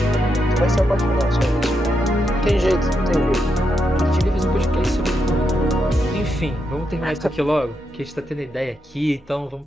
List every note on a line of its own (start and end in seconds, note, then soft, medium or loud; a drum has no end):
0.00 0.12 G#1 loud
0.00 0.55 F#3 medium
0.00 0.11 G#3 medium
0.00 0.53 B3 medium
0.00 0.58 B3 loud
0.00 0.11 D#4 medium
0.00 0.58 D#4 medium
0.00 0.11 F#4 medium
0.00 0.59 F#4 medium
0.00 2.24 G#4 medium
0.00 0.11 B4 medium
0.00 0.56 B4 loud
0.00 0.11 D#5 loud
0.00 0.58 A#5 medium
0.13 0.54 G#1 loud
0.13 0.54 G#3 loud
0.13 0.54 D#4 medium
0.13 0.54 F#4 medium
0.13 0.54 B4 medium
0.13 0.54 F#5 loud
0.13 closed hi-hat medium
0.35 closed hi-hat medium
0.56 0.76 A#1 medium
0.56 2.26 D3 medium
0.56 0.75 G#3 medium
0.56 2.26 A#3 medium
0.56 0.75 D4 medium
0.56 0.75 F4 medium
0.56 0.75 A#4 medium
0.56 0.75 D5 loud
0.56 closed hi-hat medium
0.76 1.83 A#1 loud
0.76 1.83 G#3 medium
0.76 1.38 C4 medium
0.76 1.39 D4 medium
0.76 1.83 D4 medium
0.76 1.83 F4 medium
0.76 1.40 F4 medium
0.76 1.41 G#4 medium
0.76 1.83 A#4 medium
0.76 1.83 D5 loud
0.76 kick loud
0.76 closed hi-hat medium
0.99 closed hi-hat medium
1.21 closed hi-hat medium
1.40 2.26 C4 loud
1.40 2.26 D4 medium
1.40 2.27 F4 medium
1.40 kick medium
1.40 snare medium
1.40 closed hi-hat medium
1.44 2.28 A#4 loud
1.63 snare loud
1.63 closed hi-hat medium
1.85 2.26 A#1 loud
1.85 2.25 G#3 loud
1.85 2.25 D4 medium
1.85 2.25 F4 medium
1.85 2.25 A#4 medium
1.85 2.25 F5 loud
1.85 closed hi-hat medium
2.06 closed hi-hat medium
2.27 2.47 D#1 loud
2.27 4.19 D#3 medium
2.27 2.47 F#3 loud
2.27 4.19 C#4 medium
2.27 2.47 C#4 medium
2.27 2.47 D#4 medium
2.27 4.19 F#4 medium
2.27 2.47 A#4 medium
2.27 2.47 D#5 loud
2.27 closed hi-hat medium
2.47 3.54 D#1 loud
2.47 3.54 F#3 medium
2.47 3.10 C#4 medium
2.47 3.54 C#4 medium
2.47 3.11 D#4 medium
2.47 3.54 D#4 medium
2.47 3.11 F#4 medium
2.47 3.54 A#4 medium
2.47 3.54 D#5 loud
2.47 kick loud
2.47 closed hi-hat medium
2.51 3.12 A#4 medium
2.71 closed hi-hat medium
2.92 closed hi-hat medium
3.12 4.17 C#4 loud
3.12 4.18 D#4 medium
3.12 4.19 F#4 medium
3.12 closed hi-hat medium
3.16 4.19 C#5 loud
3.35 snare loud
3.35 closed hi-hat medium
3.56 3.97 D#1 loud
3.56 3.97 F#3 loud
3.56 3.97 C#4 medium
3.56 3.97 D#4 medium
3.56 3.97 A#4 medium
3.56 3.97 F#5 loud
3.56 closed hi-hat medium
3.78 closed hi-hat medium
3.99 4.19 D#2 medium
3.99 4.18 F#3 loud
3.99 4.18 C#4 medium
3.99 4.18 D#4 medium
3.99 4.18 A#4 medium
3.99 4.18 D#5 loud
3.99 closed hi-hat medium
4.19 5.26 D#1 loud
4.19 5.90 D#3 medium
4.19 5.25 F#3 medium
4.19 5.90 B3 medium
4.19 5.25 B3 medium
4.19 4.81 C#4 medium
4.19 4.82 D#4 medium
4.19 5.25 D#4 medium
4.19 4.83 F#4 medium
4.19 5.90 A#4 medium
4.19 5.25 A#4 medium
4.19 5.25 D#5 loud
4.19 kick loud
4.19 closed hi-hat medium
4.23 4.83 A#4 medium
4.42 closed hi-hat medium
4.64 closed hi-hat medium
4.84 5.26 B3 loud
4.84 5.25 C#4 loud
4.84 5.26 D#4 medium
4.84 5.26 F#4 medium
4.84 kick medium
4.84 snare medium
4.84 closed hi-hat medium
5.06 snare loud
5.06 closed hi-hat medium
5.27 5.69 D#1 loud
5.27 5.68 F#3 loud
5.27 5.68 B3 medium
5.27 5.57 C#4 medium
5.27 5.58 D#4 medium
5.27 5.68 D#4 medium
5.27 5.58 F#4 medium
5.27 5.68 A#4 medium
5.27 5.58 A#4 medium
5.27 5.68 F#5 loud
5.27 closed hi-hat medium
5.49 closed hi-hat medium
5.60 5.68 C#4 medium
5.60 5.68 D#4 medium
5.60 5.68 F#4 medium
5.60 5.69 A#4 loud
5.69 5.90 D#1 medium
5.69 5.90 F#3 loud
5.69 5.90 B3 medium
5.69 5.81 C#4 medium
5.69 5.81 D#4 medium
5.69 5.90 D#4 medium
5.69 5.81 F#4 medium
5.69 5.90 A#4 medium
5.69 5.82 C#5 loud
5.69 5.90 D#5 loud
5.69 closed hi-hat medium
5.89 6.12 G#1 loud
5.89 6.08 G#3 medium
5.89 6.07 B3 medium
5.89 6.08 D#4 medium
5.89 6.08 F#4 medium
5.89 6.08 B4 medium
5.89 6.08 D#5 medium
5.89 kick loud
5.89 open hi-hat medium
5.89 impact medium
5.93 6.09 F#4 medium
5.93 6.10 A#4 medium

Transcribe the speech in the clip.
Tu vai se apaixonar, só isso. Não tem jeito, não tem jeito. Cara, devia fazer um podcast sobre comida, né? Enfim, vamos terminar isso aqui logo, que a gente tá tendo ideia aqui, então vamos